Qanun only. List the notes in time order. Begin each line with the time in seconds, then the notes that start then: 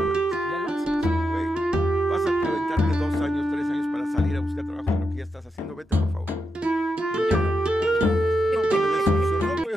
Already playing: G4 A4
0.15 G4
0.33 F4
0.68 D4
0.86 D4
1.03 E4
1.56 F4
1.73 G4
2.27 F4
2.45 E4
2.79 D4
2.93 D4
6.55 F4
6.62 E4
6.98 F4
7.14 A4
7.31 G4
7.66 A4
7.82 A#4
8.01 A4
8.63 A4
8.71 G4
9.57 E4